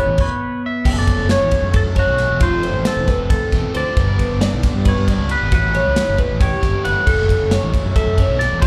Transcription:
Already playing: clean electric guitar A2 E3 B3 B4 C#5, overdriven electric guitar A2 E3 G3 C#4 E4
0.07 fingered electric bass A1
0.18 clean electric guitar B4 C#5, kick, crash
0.66 clean electric guitar E5
0.84 fingered electric bass F#1, overdriven electric guitar F#2 C#3 F#3 A3 C#4, clean electric guitar A4, kick, crash
0.98 clean electric guitar D5
1.07 kick, ride
1.19 fingered electric bass F#1
1.29 clean electric guitar C#5, snare, ride
1.41 fingered electric bass A1
1.51 kick, ride
1.63 fingered electric bass F#2
1.73 clean electric guitar A4, kick, snare, ride
1.85 fingered electric bass F#2
1.96 overdriven electric guitar C#3 F#3 A3 C#4, clean electric guitar F#4 C#5, kick, ride
2.00 overdriven electric guitar F#2
2.07 fingered electric bass B1
2.17 overdriven electric guitar F#2 C#3 F#3 A3 C#4, snare, ride
2.30 fingered electric bass E1
2.40 fingered electric bass F1, overdriven electric guitar F2 C3 F3 A3 C4, clean electric guitar F4 C5, kick, ride
2.63 clean electric guitar C5, ride
2.74 fingered electric bass A1
2.85 clean electric guitar A4, snare, ride
2.97 fingered electric bass E1
3.07 clean electric guitar B4, kick, snare, ride
3.19 fingered electric bass F1
3.30 clean electric guitar A4, kick, snare, ride
3.52 fingered electric bass E1, overdriven electric guitar F2 C3 F3 A3 C4, kick, snare, ride
3.75 fingered electric bass D2, overdriven electric guitar F2 C3 F3 A3 C4, clean electric guitar C5 D5, ride
3.96 fingered electric bass G1, overdriven electric guitar G2 D3 G3 B3 D4, clean electric guitar B4, kick, ride
4.19 kick, ride
4.31 fingered electric bass G1
4.41 clean electric guitar D5, snare, ride
4.54 fingered electric bass B1
4.63 kick, snare, ride
4.75 fingered electric bass G2
4.85 clean electric guitar B4 C#5, kick, ride
4.97 fingered electric bass G2
5.08 overdriven electric guitar G2 D3 G3 B3 D4, clean electric guitar D5, kick, ride
5.19 fingered electric bass C#2
5.29 overdriven electric guitar G2 D3 G3 B3 D4, clean electric guitar B4, ride
5.41 fingered electric bass G#1
5.51 fingered electric bass A1, overdriven electric guitar A2 E3 G3 C#4 E4, clean electric guitar F#4 B4, kick, ride
5.74 clean electric guitar C#5, ride
5.86 fingered electric bass C#2
5.96 snare, ride
6.08 fingered electric bass G1
6.18 clean electric guitar B4, kick, ride
6.31 fingered electric bass A1
6.41 clean electric guitar G4 C#5, kick, snare, ride
6.61 fingered electric bass G1, overdriven electric guitar A2 E3 G3 C#4 E4, kick, snare, ride
6.84 fingered electric bass G1, overdriven electric guitar A2 E3 G3 C#4 E4, clean electric guitar B4 F#5, ride
7.06 fingered electric bass F#1, overdriven electric guitar F#2 C#3 F#3 A3 C#4, clean electric guitar A4, kick, crash
7.29 kick, ride
7.41 fingered electric bass F#1
7.51 clean electric guitar C#5, snare, ride
7.63 fingered electric bass A1
7.74 kick, ride
7.85 fingered electric bass F#2
7.96 clean electric guitar A4 E5, kick, snare, ride
8.07 fingered electric bass F#2
8.17 overdriven electric guitar F#2 C#3 F#3 A3 C#4, clean electric guitar C#5, kick, ride
8.29 fingered electric bass B1
8.39 overdriven electric guitar F#2 C#3 F#3 A3 C#4, clean electric guitar D5, snare, ride
8.51 fingered electric bass E1
8.61 fingered electric bass F1, overdriven electric guitar F2 C3 F3 A3, clean electric guitar F4 D5, kick, ride

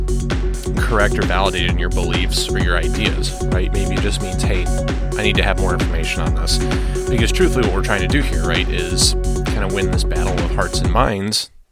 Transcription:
Already playing: analog synth pad F#4 C#5 F#5
0.08 808-style bass F#1, synth arpeggio sound F#4, open hi-hat
0.20 808-style bass F#1, closed hi-hat
0.31 synth arpeggio sound F#4, kick, snare, closed hi-hat
0.43 808-style bass F#1, synth arpeggio sound F#4
0.54 open hi-hat
0.66 808-style bass F#1, synth arpeggio sound F#4, closed hi-hat
0.77 synth arpeggio sound F#4, kick, closed hi-hat
0.89 snare
1.00 808-style bass F#1, synth arpeggio sound F#4, open hi-hat
1.11 808-style bass F#1, synth arpeggio sound F#4, closed hi-hat
1.23 kick, snare, closed hi-hat
1.34 808-style bass F#1, synth arpeggio sound F#4
1.46 synth arpeggio sound F#4, open hi-hat
1.57 808-style bass F#1, closed hi-hat
1.69 synth arpeggio sound F#4, kick, closed hi-hat
1.80 synth arpeggio sound F#4
1.91 808-style bass F#1, open hi-hat
2.03 808-style bass F#1, synth arpeggio sound F#4, closed hi-hat
2.14 synth arpeggio sound F#4, kick, snare, closed hi-hat
2.26 808-style bass F#1
2.37 synth arpeggio sound F#4, open hi-hat
2.49 808-style bass F#1, synth arpeggio sound F#4, closed hi-hat
2.60 kick, closed hi-hat
2.72 synth arpeggio sound F#4
2.83 808-style bass F#1, synth arpeggio sound F#4, open hi-hat
2.94 808-style bass F#1, snare, closed hi-hat
3.06 synth arpeggio sound F#4, kick, snare, closed hi-hat
3.17 808-style bass F#1, synth arpeggio sound F#4
3.29 open hi-hat
3.40 808-style bass F#1, synth arpeggio sound F#4, closed hi-hat
3.52 synth arpeggio sound F#4, kick, closed hi-hat
3.74 808-style bass F#1, synth arpeggio sound F#4, open hi-hat
3.86 808-style bass F#1, synth arpeggio sound F#4, closed hi-hat
3.98 kick, snare, closed hi-hat
4.09 808-style bass F#1, synth arpeggio sound F#4
4.20 synth arpeggio sound F#4, open hi-hat
4.32 808-style bass F#1, closed hi-hat
4.43 synth arpeggio sound F#4, kick, closed hi-hat
4.55 synth arpeggio sound F#4, snare
4.66 808-style bass F#1, synth arpeggio sound F#5, open hi-hat
4.78 808-style bass F#1, synth arpeggio sound C#5, closed hi-hat
4.89 synth arpeggio sound G4, kick, snare, closed hi-hat
5.01 808-style bass F#1
5.12 synth arpeggio sound F#4, open hi-hat
5.24 808-style bass F#1, synth arpeggio sound F#4, closed hi-hat
5.35 synth arpeggio sound F#4, kick, closed hi-hat
5.58 808-style bass F#1, synth arpeggio sound F#4, open hi-hat
5.69 808-style bass F#1, synth arpeggio sound F#4, closed hi-hat
5.81 kick, snare, closed hi-hat
5.92 808-style bass F#1, synth arpeggio sound F#4
6.03 synth arpeggio sound F#4, open hi-hat
6.15 808-style bass F#1, closed hi-hat
6.26 synth arpeggio sound F#4, kick, closed hi-hat
6.38 synth arpeggio sound F#4
6.49 808-style bass F#1, open hi-hat
6.61 808-style bass F#1, synth arpeggio sound F#4, snare, closed hi-hat
6.72 synth arpeggio sound F#4, kick, snare, closed hi-hat
6.84 808-style bass F#1
6.95 synth arpeggio sound F#4, open hi-hat
7.07 808-style bass F#1, synth arpeggio sound F#4, closed hi-hat
7.18 kick, closed hi-hat
7.30 synth arpeggio sound F#4
7.41 808-style bass F#1, synth arpeggio sound F#4, open hi-hat
7.53 808-style bass F#1, closed hi-hat
7.64 synth arpeggio sound F#4, kick, snare, closed hi-hat
7.76 808-style bass F#1, synth arpeggio sound F#4
7.87 open hi-hat
7.98 808-style bass F#1, synth arpeggio sound F#4, closed hi-hat
8.10 synth arpeggio sound F#4, kick, closed hi-hat
8.21 snare
8.32 808-style bass F#1, synth arpeggio sound F#4, open hi-hat
8.44 808-style bass F#1, synth arpeggio sound F#4, closed hi-hat
8.55 kick, snare, closed hi-hat
8.67 808-style bass F#1, synth arpeggio sound F#4
8.78 synth arpeggio sound F#4, open hi-hat
8.90 808-style bass F#1, closed hi-hat
9.01 synth arpeggio sound F#4, kick, closed hi-hat
9.13 synth arpeggio sound F#4
9.24 808-style bass F#1, open hi-hat
9.36 808-style bass F#1, synth arpeggio sound F#4, closed hi-hat
9.47 synth arpeggio sound F#4, kick, snare, closed hi-hat
9.58 808-style bass F#1
9.70 synth arpeggio sound F#4, open hi-hat
9.82 808-style bass F#1, synth arpeggio sound F#4, closed hi-hat
9.93 kick, closed hi-hat
10.04 synth arpeggio sound F#4
10.16 808-style bass F#1, synth arpeggio sound F#4, open hi-hat
10.27 808-style bass F#1, snare, closed hi-hat
10.39 synth arpeggio sound F#4, kick, snare, closed hi-hat
10.50 808-style bass F#1, synth arpeggio sound F#4
10.61 open hi-hat
10.73 808-style bass F#1, synth arpeggio sound F#4, closed hi-hat
10.84 synth arpeggio sound F#4, kick, closed hi-hat

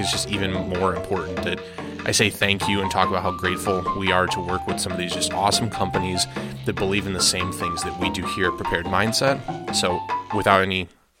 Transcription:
Already playing: upright bass C2
0.04 upright piano F5
0.12 upright piano E5, high bongo, high conga, high timbale, long guiro
0.24 upright piano G4
0.33 upright piano E3 A3 A#3 D4 A#4, high bongo, high conga, high timbale
0.46 upright piano D5
0.54 upright piano E5, high bongo, high conga, short guiro
0.66 upright piano G4
0.74 upright bass G2, upright piano A#4, high conga, high timbale, short guiro
0.86 upright piano D5
0.95 upright piano E5, high bongo, high conga, long guiro
1.07 upright piano G4
1.16 upright bass G2, upright piano A#4, high bongo, high conga, high timbale
1.27 upright piano D5
1.37 upright bass F2, upright piano E5, high bongo, low bongo, high conga, high timbale, low timbale, short guiro
1.47 upright piano A#4
1.57 high bongo, high timbale, short guiro
1.78 upright piano D#3 G3 A3 D4, high bongo, high conga, long guiro
1.99 high conga, high timbale
2.20 high bongo, high conga, short guiro
2.40 upright bass F2, high conga, high timbale, short guiro
2.61 upright piano A5, high bongo, high conga, low conga, high timbale, long guiro
2.83 upright piano A#5, high conga
3.03 upright bass F2, upright piano C6, high bongo, low bongo, high conga, high timbale, low timbale, short guiro
3.24 upright piano D6, short guiro
3.44 upright piano D#3 G3 A3 D4 D#6, high bongo, high conga, high timbale, long guiro
3.65 upright piano D6, high bongo, high conga, high timbale
3.86 upright piano C6, high bongo, high conga, short guiro
4.06 upright bass C2, upright piano A#5, high conga, high timbale, short guiro
4.27 upright piano A5, high bongo, high conga, long guiro
4.48 upright bass D#2, upright piano G5, high bongo, high conga, high timbale
4.69 upright bass F2, upright piano F5, high bongo, low bongo, high conga, high timbale, short guiro
4.89 upright piano E5, high bongo, high conga, high timbale, short guiro
5.10 upright piano D#3 G3 A3 D4 D#5, high bongo, long guiro
5.31 upright piano E5, high conga, high timbale
5.52 upright piano F5, high bongo, high conga, short guiro
5.73 upright bass C2, upright piano G5, high conga, high timbale, short guiro
5.94 upright piano A5, high bongo, high conga, low conga, high timbale, long guiro
6.15 upright piano F5, high conga
6.35 upright bass C2, high bongo, low bongo, high conga, high timbale, low timbale, short guiro
6.56 short guiro
6.76 upright piano E3 A3 A#3 D4, high bongo, high conga, high timbale, long guiro
6.98 high bongo, high conga, high timbale
7.19 upright piano E6, high bongo, high conga, short guiro
7.39 upright bass G2, upright piano E3 A3 A#3 D4 C#6, high conga, high timbale, short guiro
7.60 upright piano D6, high bongo, high conga, long guiro
7.77 upright piano F#5, high bongo
7.82 upright bass E2, upright piano G5, high conga, high timbale
8.01 upright bass D2, upright piano A#5, high bongo, low bongo, high conga, high timbale, short guiro
8.22 upright piano D6, high bongo, high conga, low timbale, short guiro
8.43 upright piano F3 C4 E4 C6, high bongo, high conga, long guiro
8.64 upright piano A#5, high conga, high timbale
8.85 upright piano G5, high bongo, high conga, short guiro
9.06 upright bass A1, upright piano E5, high conga, high timbale, short guiro
9.26 upright piano F5, high bongo, high conga, low conga, high timbale, long guiro
9.48 upright piano F3 C4 E4 F#5, high conga, low conga
9.68 upright bass G1, upright piano G5, high bongo, low bongo, high conga, high timbale, short guiro
9.89 upright piano A5, short guiro
10.09 upright piano B5, high bongo, high conga, high timbale, long guiro
10.30 upright piano A5, high bongo, high conga, high timbale
10.51 upright piano G5, high bongo, high conga, short guiro

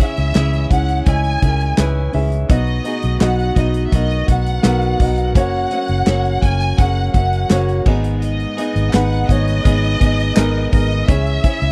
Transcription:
Already playing: upright piano C#3
0.00 upright piano C#4 E4 G#4 E5, clean electric guitar C#4 E4 G#4, violin section E5
0.17 fingered electric bass C#2, closed hi-hat
0.35 fingered electric bass C#2, clean electric guitar C#3 E3 C#4 E4 G#4, upright piano C#4 E4 G#4 E5, snare, clap, closed hi-hat
0.53 closed hi-hat
0.71 fingered electric bass C#2, upright piano C#4 E4 G#4 F#5, clean electric guitar C#4 E4 G#4, violin section F#5, kick, closed hi-hat
0.89 closed hi-hat
1.06 fingered electric bass C#2, clean electric guitar E3 C#4 E4 G#4, upright piano C#4 E4 G#4 D#5, violin section G#5, kick, closed hi-hat
1.24 closed hi-hat
1.41 fingered electric bass C#2, upright piano C#4 E4 G#4 A#4, clean electric guitar C#4 E4 G#4, kick, closed hi-hat
1.60 closed hi-hat
1.77 fingered electric bass C#2, clean electric guitar C#3 E3 C#4 E4 G#4, upright piano C#4 E4 G#4 B4, snare, clap, closed hi-hat
2.13 fingered electric bass C#2, upright piano C#4 E4 G#4 E5, open hi-hat
2.32 closed hi-hat
2.49 fingered electric bass B1, clean electric guitar B2 F#3 B3 D#4 F#4, upright piano B2 B3 D#4 F#4 D#5, violin section D#5, kick, closed hi-hat
2.67 closed hi-hat
2.84 upright piano B3 D#4 F#4 G#4, clean electric guitar B3 D#4 F#4, closed hi-hat
3.02 fingered electric bass B1, closed hi-hat
3.20 fingered electric bass B1, clean electric guitar B2 F#3 B3 D#4 F#4, upright piano B3 D#4 F#4 D#5, violin section F#5, snare, clap, closed hi-hat
3.39 closed hi-hat
3.55 fingered electric bass B1, upright piano B3 D#4 F#4 D#5, clean electric guitar B3 D#4 F#4, violin section D#5, kick, closed hi-hat
3.74 closed hi-hat
3.86 violin section E5
3.91 fingered electric bass B1, clean electric guitar F#3 B3 D#4 F#4, upright piano B3 D#4 F#4 A#4, violin section D#5, kick, closed hi-hat
4.11 closed hi-hat
4.27 fingered electric bass B1, upright piano B3 D#4 F#4, clean electric guitar B3 D#4 F#4, violin section F#5, kick, closed hi-hat
4.46 closed hi-hat
4.63 fingered electric bass B1, clean electric guitar B2 F#3 B3 D#4 F#4, upright piano B3 D#4 F#4 A#4, snare, clap, closed hi-hat
4.82 closed hi-hat
5.00 fingered electric bass B1, upright piano B3 D#4 F#4 D#5, kick, open hi-hat
5.18 closed hi-hat
5.34 fingered electric bass F#1, clean electric guitar F#2 C#3 F#3 A#3 C#4 F#4, upright piano A#3 C#4 F#4 C#5, violin section F#5, kick, closed hi-hat
5.70 clean electric guitar F#3 A#3 C#4 F#4, upright piano A#3 C#4 F#4 C#5, closed hi-hat
5.88 fingered electric bass F#1, closed hi-hat
6.06 fingered electric bass F#1, clean electric guitar F#2 C#3 F#3 A#3 C#4 F#4, upright piano A#3 C#4 F#4 C#5, snare, clap, closed hi-hat
6.25 closed hi-hat
6.41 fingered electric bass F#1, clean electric guitar F#3 A#3 C#4 F#4, upright piano A#3 C#4 F#4 A#4, violin section G#5, kick, closed hi-hat
6.60 closed hi-hat
6.78 fingered electric bass F#1, clean electric guitar F#3 A#3 C#4 F#4, upright piano A#3 C#4 F#4 G#4, violin section F#5, kick, closed hi-hat
7.13 fingered electric bass F#1, clean electric guitar F#3 A#3 C#4 F#4, upright piano A#3 C#4 F#4 E5, violin section F#5, kick, closed hi-hat
7.33 closed hi-hat
7.49 fingered electric bass F#1, clean electric guitar F#2 C#3 F#3 A#3 C#4 F#4, upright piano A#3 C#4 F#4 C#5, snare, clap, closed hi-hat
7.68 closed hi-hat
7.86 fingered electric bass G#1, clean electric guitar G#2 D#3 G#3 B3 D#4 G#4, upright piano G#2 B3 D#4 G#4 D#5, kick, crash
8.04 closed hi-hat
8.21 violin section D#5, closed hi-hat
8.40 closed hi-hat
8.57 clean electric guitar G#3 B3 D#4 G#4, upright piano B3 D#4 G#4 D#5, closed hi-hat
8.76 fingered electric bass G#1, closed hi-hat
8.91 fingered electric bass G#1, clean electric guitar G#2 D#3 G#3 B3 D#4 G#4, upright piano B3 D#4, violin section F#5, snare, clap, closed hi-hat
8.95 upright piano G#4 B4
9.13 closed hi-hat
9.28 fingered electric bass G#1, clean electric guitar G#3 B3 D#4 G#4, upright piano B3 D#4 G#4 C#5, violin section D#5, kick, closed hi-hat
9.47 closed hi-hat
9.64 fingered electric bass G#1, clean electric guitar G#3 B3 D#4 G#4, upright piano B3 D#4 G#4 D#5, kick, closed hi-hat
9.84 closed hi-hat
9.99 fingered electric bass G#1, clean electric guitar G#3 B3 D#4 G#4, upright piano B3 D#4 G#4 D#5, kick, closed hi-hat
10.20 closed hi-hat
10.36 fingered electric bass G#1, clean electric guitar G#2 D#3 G#3 B3 D#4 G#4, upright piano B3 D#4 G#4 A#4, snare, clap, closed hi-hat
10.72 fingered electric bass G#1, upright piano B3 D#4 G#4 A#4, violin section D#5, kick, open hi-hat
10.91 closed hi-hat
11.08 fingered electric bass C#2, clean electric guitar C#3 E3 C#4 E4 G#4, upright piano C#3 C#4 E4 G#4 E5, violin section E5, kick, closed hi-hat
11.26 closed hi-hat
11.44 upright piano C#4 E4 G#4 C#5, clean electric guitar C#4 E4 G#4, kick, closed hi-hat
11.62 fingered electric bass C#2, closed hi-hat

